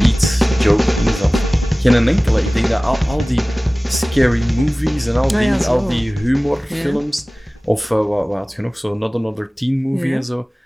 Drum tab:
HH |oxoxo-o-ooo-o-o-|o-o-o-o-o-o-oxo-|oxoxo-o-o-o-o-o-|o-o-o-o-o-o-oxo-|
SD |----ooo-oo-o--oo|----o----o-oo--o|----ooo--o-o---o|----o----o-oo--o|
BD |o-o----o-----o--|o-o----oo-------|o-o----o-----o--|o-o----oo-------|

HH |oxoxo-o-ooo-o-o-|o-o-o--o--o-oxo-|oxoxo-o-ooooooo-|
SD |----ooo-oo-o--oo|----o-o--o--o--o|----oo--ooooooo-|
BD |o-o----o-----o--|o-o-----o--o----|o-o----o--------|